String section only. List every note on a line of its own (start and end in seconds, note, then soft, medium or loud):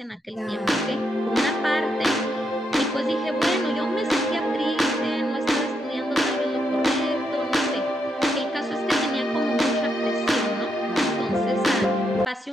0.34 2.89 A3 medium
0.34 2.89 F4 medium
0.34 2.89 G4 medium
0.34 5.79 C5 medium
2.91 5.80 A#3 medium
2.91 5.80 D#4 medium
2.91 5.80 G#4 medium
5.83 8.54 C4 medium
5.83 8.55 E4 medium
5.83 12.25 G4 medium
5.83 8.54 D5 medium
8.57 11.29 A#3 medium
8.57 12.25 F4 medium
8.57 11.29 D#5 medium
11.31 12.25 A3 medium
11.31 12.25 C5 medium